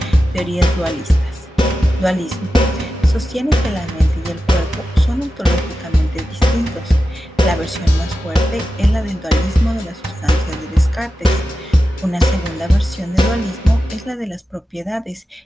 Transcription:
0.01 floor tom
0.13 kick, closed hi-hat
0.37 closed hi-hat, floor tom
0.61 kick, snare, closed hi-hat
0.86 snare, closed hi-hat, floor tom
1.10 kick, closed hi-hat
1.35 closed hi-hat
1.58 kick, snare, closed hi-hat
1.70 floor tom
1.83 kick, closed hi-hat
2.07 closed hi-hat
2.31 closed hi-hat, floor tom
2.44 closed hi-hat
2.55 kick, snare, closed hi-hat
2.79 closed hi-hat, floor tom
3.03 kick, closed hi-hat
3.28 closed hi-hat
3.52 kick, snare, closed hi-hat
3.64 floor tom
3.76 closed hi-hat
3.88 floor tom
4.00 kick, closed hi-hat
4.25 closed hi-hat, floor tom
4.37 closed hi-hat
4.49 kick, snare, closed hi-hat
4.73 closed hi-hat, floor tom
4.97 kick, closed hi-hat
5.21 closed hi-hat
5.45 kick, snare, closed hi-hat
5.58 floor tom
5.70 closed hi-hat
5.94 kick, closed hi-hat
6.18 closed hi-hat, floor tom
6.30 closed hi-hat
6.41 kick, snare, closed hi-hat
6.66 closed hi-hat, floor tom
6.90 kick, closed hi-hat
7.15 closed hi-hat
7.39 kick, snare, closed hi-hat
7.50 floor tom
7.63 closed hi-hat
7.75 floor tom
7.87 kick, crash
8.11 closed hi-hat, floor tom
8.35 kick, snare, closed hi-hat
8.59 snare, closed hi-hat, floor tom
8.83 kick, closed hi-hat
9.07 closed hi-hat
9.31 kick, snare, closed hi-hat
9.55 kick, closed hi-hat
9.79 closed hi-hat
10.04 closed hi-hat, floor tom
10.28 kick, snare, closed hi-hat
10.52 closed hi-hat, floor tom
10.76 kick, closed hi-hat
11.01 closed hi-hat
11.25 kick, snare, closed hi-hat
11.49 closed hi-hat
11.73 kick, closed hi-hat
11.97 closed hi-hat
12.20 kick, snare, closed hi-hat, tambourine
12.45 closed hi-hat, floor tom
12.70 kick, closed hi-hat
12.94 closed hi-hat
13.17 kick, snare, closed hi-hat, tambourine
13.42 closed hi-hat
13.66 kick, closed hi-hat
13.90 closed hi-hat

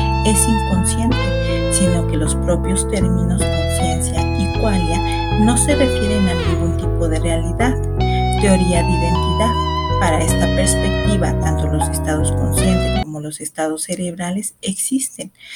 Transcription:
Already playing: C2 A3 E4 A4 A5
0.34 A4
0.72 E1 A3
1.10 A1 E3 C5
1.49 E4
1.86 A1 A4
2.25 C2 E4
2.64 A4
3.01 B1 A3
3.40 E1 E3 E5
3.79 B3 F#5
4.17 E1 E4 G#5
4.55 G#1 G#4 G#5
4.94 E4
5.31 B1 G#4
5.69 E1 B2 B4
6.08 B3
6.45 E1 E4
6.83 G#1 G#4
7.21 E4
7.60 F#1 G#4
7.97 B1 B2 F#5
8.35 F#3
8.39 G#5
8.73 B1 D#4 A5
9.12 D#2 F#4 B5
9.51 D#4
9.89 F#1 B4
10.28 B1 F#2 D#5
10.66 F#3
11.05 B1 D#4
11.43 D#2 F#4
11.81 D#4 G#5
12.19 F#1 B4
12.56 B1 B2 E5
12.94 G#3 F#5

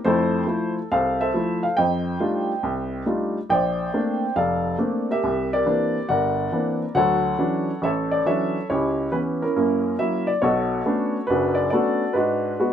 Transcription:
0.04 F2 A3 E4 A4 C5
0.47 F3 A3 E4
0.92 C2 A4 C5 F5
1.21 A4 C5 E5
1.34 F3 A3 E4
1.63 F5
1.77 F2 C5 D#5 G5
2.20 G3 A3 D4 D#4 F4
2.63 C2
3.06 G3 A3 D4 D#4 F4
3.50 A#1 C5 D5 G5
3.94 A3 A#3 C4 D4
4.36 F1 A4 D5 F5
4.79 A3 A#3 C4 D4
5.11 G4 A#4 E5
5.24 C2
5.53 G4 A#4 D5
5.66 E3 A#3 C4 D4
6.09 G1 A#4 D5 F#5
6.52 E3 A#3 C4 D4
6.95 D2 F#3 A4 C#5 F#5
7.39 E3 F#3 C#4 D4
7.82 A1 A4 C#5 E5
8.11 D5
8.26 E3 F#3 C#4 D4 A4 C#5 E5
8.70 C#2 E4 G4 C#5
9.12 E3 B3 C#4 B4
9.42 C#4 E4 A#4
9.56 F#2 A#3
9.99 F#3 A#3 E4 E5
10.27 D5
10.42 B1 B2 F#4 A4 C#5
10.86 A3 B3 C#4 D4
11.27 F#1 F#2 D4 F#4 B4
11.55 D5
11.70 A3 B3 C#4 D4 F#4 A4 D5
12.13 G#2 D4 F#4 B4
12.60 G#3 B3 F#4

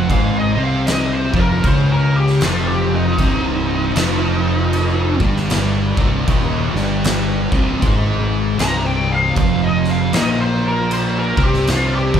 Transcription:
0.09 G#1 G#2 G#3 F5, kick, crash
0.39 D#5
0.56 C2 C3 C4
0.64 F5
0.87 D#5, snare, crash
1.13 C5
1.33 F1 F2 F3, kick
1.40 A#4
1.64 C#2 C#3 C#4, kick, crash
1.68 C5
1.92 A#4
2.16 G4
2.27 snare
2.41 F1 F2 F3 F4, snare, crash
2.68 G4
2.95 D#4
3.18 C1 C2 C3, kick, crash
3.95 F1 F2 F3, snare, crash
4.73 crash
5.20 G1 G2 G3, kick
5.36 snare
5.50 snare, crash
5.97 C1 C2 C3, kick
6.28 D#1 D#2 D#3, kick, crash
6.74 G1 G2 G3, snare
7.04 snare, crash
7.52 C1 C2 C3, kick
7.82 G#1 G#2 G#3, kick, crash
8.59 C1 C2 C3 A#5, snare, crash
8.85 G5
9.12 F5
9.36 F1 F2 F3 F5, kick, crash
9.64 D#5
9.84 snare
9.91 F5
10.13 A#1 A#2 A#3 D#5, snare, crash
10.41 C5
10.68 A#4
10.91 C5, crash
11.19 A#4
11.37 C2 C3 C4, kick
11.43 G4
11.54 snare
11.67 F4, snare, crash
11.96 G4
12.14 F1 F2 F3, kick

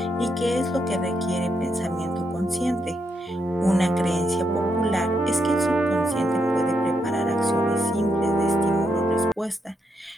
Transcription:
Already playing: F2 F3 A3 C4 F4
0.43 A3
1.85 C4
2.34 F4
3.28 F2 F3 F4 A4
4.48 G3
4.70 A3
5.18 D4
6.11 A2 C4 F4 A4
7.02 G2 A#3 E4 G4 A#4
7.95 E2 G3 E4 G4 A#4
8.86 F2 A3 F4 A4 C5

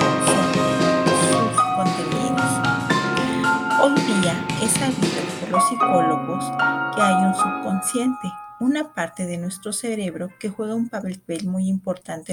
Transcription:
Already playing: D#4 A#4 D#5 D#6
0.00 F1 C4 D#4 F4 G#4 C5, kick, hi-hat pedal, open hi-hat
0.27 C4 D#4 F4 G#4 C5, kick, hi-hat pedal, open hi-hat
0.41 snare
0.53 C2 C4 D#4 F4 G#4 D#5, kick, hi-hat pedal, open hi-hat
0.68 open hi-hat
0.79 F2 C4 D#4 F4 G#4 D#5, snare
1.06 G#1 C4 D#4 F4 G#4 C5, snare
1.21 snare
1.32 A#1 F5 C#6, kick, closed hi-hat
1.57 F#5 D#6, closed hi-hat
1.74 C2
1.86 snare, closed hi-hat
2.11 F2 C#3 A#3 C4, kick, closed hi-hat
2.37 A#1 A#5 F6, kick, closed hi-hat
2.64 G#5 F6, kick, closed hi-hat
2.80 closed hi-hat
2.90 C#2 C6 A6, snare, closed hi-hat
3.16 F1 F3 A3 C4, kick, closed hi-hat
3.44 A5 F6, closed hi-hat
3.70 A5 F6, closed hi-hat
3.97 snare, closed hi-hat
4.23 kick, closed hi-hat
4.49 kick, closed hi-hat
4.64 snare
4.76 kick, closed hi-hat
4.91 closed hi-hat
5.02 snare, closed hi-hat
5.29 closed hi-hat
5.54 F5 C#6
5.80 C#3 A#3 C4 F#5 D#6
6.59 A#5 F6
7.00 F#5 D#6
7.39 G#5 D#6

